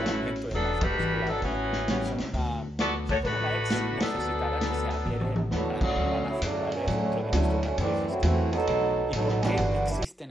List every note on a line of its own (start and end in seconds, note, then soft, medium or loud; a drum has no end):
0.00 0.48 A1 medium
0.00 0.49 F#3 medium
0.00 0.34 A3 medium
0.00 0.50 A3 medium
0.00 0.50 C#4 soft
0.00 0.34 E4 medium
0.00 0.50 E4 medium
0.00 0.34 F#4 medium
0.00 0.34 B4 medium
0.06 0.39 F#2 medium
0.06 0.39 E3 medium
0.06 0.39 A3 medium
0.06 0.40 C#4 medium
0.06 snare medium
0.06 closed hi-hat medium
0.36 open hi-hat soft
0.51 0.94 E1 medium
0.51 0.84 E3 soft
0.51 0.81 F#3 medium
0.51 0.84 G3 soft
0.51 0.81 B3 medium
0.51 0.81 D4 medium
0.51 0.85 D4 soft
0.51 0.85 F#4 soft
0.51 0.81 A4 loud
0.51 kick soft
0.51 open hi-hat soft
0.81 1.28 G3 medium
0.81 1.27 D4 medium
0.81 1.28 F#4 medium
0.81 1.28 B4 loud
0.81 kick medium
0.81 ride medium
0.98 1.40 G#1 medium
0.98 1.30 E3 medium
0.98 1.30 G3 medium
0.98 1.30 D4 medium
0.98 1.31 F#4 medium
1.26 1.43 F#3 medium
1.26 1.42 B3 medium
1.26 1.43 D4 medium
1.26 1.43 A4 medium
1.26 open hi-hat soft
1.42 2.14 A1 medium
1.42 1.75 A2 soft
1.42 2.15 E3 medium
1.42 1.76 G3 soft
1.42 2.15 B3 medium
1.42 2.15 C#4 medium
1.42 2.15 F#4 medium
1.42 kick soft
1.42 open hi-hat soft
1.46 1.76 C#4 soft
1.46 1.76 F#4 medium
1.73 snare soft
1.88 2.21 A2 medium
1.88 2.16 G3 medium
1.88 2.21 G3 medium
1.88 2.16 B3 medium
1.88 2.17 C#4 medium
1.88 2.21 C#4 medium
1.88 2.17 F#4 medium
1.88 2.22 F#4 medium
1.88 snare medium
1.88 closed hi-hat medium
2.04 snare soft
2.18 2.33 A2 medium
2.18 snare soft
2.18 open hi-hat soft
2.34 3.20 D2 medium
2.34 2.66 D3 medium
2.34 2.67 A3 soft
2.34 2.67 B3 medium
2.34 2.67 F#4 medium
2.34 kick soft
2.34 open hi-hat soft
2.79 3.11 D3 medium
2.79 3.12 A3 medium
2.79 2.93 B3 medium
2.79 3.12 B3 medium
2.79 2.93 F#4 medium
2.79 3.12 F#4 medium
2.79 2.93 A4 medium
2.79 2.93 D5 medium
2.79 snare medium
2.79 closed hi-hat medium
3.09 3.17 A3 medium
3.09 3.17 D4 medium
3.09 3.17 F#4 medium
3.09 3.17 C#5 medium
3.09 kick medium
3.09 open hi-hat soft
3.25 3.96 A1 medium
3.25 3.57 D3 soft
3.25 3.97 A3 medium
3.25 3.57 A3 soft
3.25 3.57 B3 soft
3.25 3.97 D4 medium
3.25 3.97 F#4 medium
3.25 3.58 F#4 soft
3.25 3.97 B4 loud
3.25 kick soft
3.25 open hi-hat soft
3.70 4.02 D3 medium
3.70 3.97 A3 medium
3.70 4.02 A3 medium
3.70 3.98 B3 medium
3.70 4.03 B3 medium
3.70 3.98 E4 medium
3.70 3.98 F#4 medium
3.70 4.03 F#4 medium
3.70 snare medium
3.70 closed hi-hat medium
4.00 5.51 F#3 medium
4.00 5.51 B3 medium
4.00 5.51 D4 medium
4.00 5.52 A4 medium
4.00 muted upright bass stroke soft
4.00 snare medium
4.00 ride medium
4.15 5.02 D2 medium
4.15 4.47 D3 soft
4.15 4.48 A3 soft
4.15 4.48 B3 soft
4.15 4.48 F#4 soft
4.60 4.92 D3 medium
4.60 4.93 A3 medium
4.60 4.93 B3 medium
4.60 4.93 F#4 medium
4.60 snare medium
4.60 closed hi-hat medium
4.90 open hi-hat soft
5.06 5.48 A1 medium
5.06 5.38 D3 soft
5.06 5.38 A3 medium
5.06 5.39 B3 medium
5.06 5.39 F#4 medium
5.06 high tom soft
5.21 high tom medium
5.36 high tom medium
5.51 5.93 D#2 medium
5.51 5.83 D3 medium
5.51 5.81 F#3 medium
5.51 5.78 A3 soft
5.51 5.84 A3 medium
5.51 5.79 B3 soft
5.51 5.84 B3 medium
5.51 5.81 B3 medium
5.51 5.80 D4 medium
5.51 5.79 E4 soft
5.51 5.79 F#4 medium
5.51 5.84 F#4 medium
5.51 5.81 A4 medium
5.51 snare medium
5.81 6.24 D3 medium
5.81 6.24 A3 medium
5.81 6.24 C#4 medium
5.81 6.24 F#4 loud
5.81 kick medium
5.81 crash medium
5.96 6.40 D2 medium
5.96 6.29 D3 soft
5.96 6.29 F#3 soft
5.96 6.29 A3 soft
5.96 6.30 C#4 soft
5.96 kick soft
6.28 6.42 F#3 medium
6.28 6.42 A3 medium
6.28 6.42 C#4 medium
6.28 6.42 E4 medium
6.42 6.86 F#2 medium
6.42 6.71 C#3 medium
6.42 6.74 D3 medium
6.42 6.74 F#3 medium
6.42 6.71 F#3 medium
6.42 6.74 A3 medium
6.42 6.71 A3 medium
6.42 6.75 C#4 medium
6.42 6.71 D4 medium
6.42 kick soft
6.42 hi-hat pedal medium
6.42 ride medium
6.72 7.19 D3 medium
6.72 7.18 F#3 medium
6.72 7.19 A3 medium
6.72 7.19 C#4 medium
6.72 ride soft
6.87 7.31 A2 medium
6.87 7.19 D3 soft
6.87 7.20 F#3 soft
6.87 7.20 A3 medium
6.87 7.20 C#4 medium
6.87 kick soft
6.87 ride medium
7.20 7.63 D3 medium
7.20 7.63 F#3 medium
7.20 7.63 A3 medium
7.20 7.64 B3 medium
7.32 7.76 D2 medium
7.32 7.60 D3 medium
7.32 7.65 D3 medium
7.32 7.60 F#3 medium
7.32 7.65 F#3 medium
7.32 7.60 A3 medium
7.32 7.65 A3 medium
7.32 7.61 C#4 medium
7.32 7.66 C#4 medium
7.32 7.61 E4 medium
7.32 kick soft
7.32 hi-hat pedal medium
7.32 ride medium
7.63 7.79 D3 medium
7.63 7.79 F#3 medium
7.63 7.78 A3 medium
7.63 7.79 C#4 medium
7.63 ride soft
7.78 8.22 F#2 medium
7.78 8.10 F#2 soft
7.78 8.07 E3 medium
7.78 8.10 E3 soft
7.78 8.07 G3 medium
7.78 8.10 A3 medium
7.78 8.06 C4 medium
7.78 8.11 C4 medium
7.78 8.07 D4 medium
7.78 kick soft
7.78 ride medium
8.09 8.23 F#3 medium
8.09 8.23 A3 medium
8.09 8.23 C4 medium
8.09 8.23 E4 medium
8.23 8.67 E2 medium
8.23 8.55 F#2 medium
8.23 8.50 E3 medium
8.23 8.55 E3 medium
8.23 8.54 E3 medium
8.23 8.51 F#3 medium
8.23 8.54 A3 medium
8.23 8.55 A3 medium
8.23 8.51 A3 medium
8.23 8.54 C4 medium
8.23 8.55 C4 medium
8.23 8.51 C4 medium
8.23 8.51 E4 medium
8.23 8.54 F#4 medium
8.23 kick soft
8.23 hi-hat pedal medium
8.23 ride medium
8.53 9.10 F#3 medium
8.53 9.10 B3 medium
8.53 9.10 D#4 medium
8.53 9.10 A4 loud
8.53 ride soft
8.67 9.12 B1 medium
8.67 9.00 B2 soft
8.67 9.00 F#3 soft
8.67 9.01 A3 medium
8.67 9.01 D#4 medium
8.67 kick soft
8.67 ride medium
9.13 9.57 A1 medium
9.13 9.46 B2 medium
9.13 9.42 F#3 medium
9.13 9.46 F#3 medium
9.13 9.46 A3 medium
9.13 9.42 B3 medium
9.13 9.42 D#4 medium
9.13 9.47 D#4 medium
9.13 9.42 A4 medium
9.13 kick soft
9.13 hi-hat pedal medium
9.13 ride medium
9.28 snare soft
9.43 9.89 D3 medium
9.43 9.58 E3 medium
9.43 9.88 G3 medium
9.43 9.57 G3 medium
9.43 9.88 B3 medium
9.43 9.58 B3 medium
9.43 9.58 D4 medium
9.43 9.89 F#4 loud
9.43 9.58 F#4 medium
9.43 snare soft
9.43 ride soft
9.57 10.02 G1 medium
9.57 9.90 E3 medium
9.57 9.91 G3 soft
9.57 9.91 D4 soft
9.57 9.92 F#4 medium
9.57 kick soft
9.57 ride medium
9.89 10.02 G3 medium
9.89 10.01 B3 medium
9.89 10.02 D4 medium
9.89 10.04 E4 medium